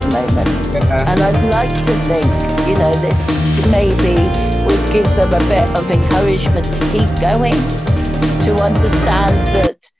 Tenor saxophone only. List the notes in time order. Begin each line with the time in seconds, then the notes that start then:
Already playing: C4
0.11 D4
1.35 F4
1.88 D4
2.23 D#4
4.17 F4
4.70 D4
5.05 D4
5.41 A#3
5.76 C4
8.75 D4
9.29 F4
9.46 F4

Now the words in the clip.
the moment. Yeah. And I'd like to think, you know, this maybe would give them a bit of encouragement to keep going to understand that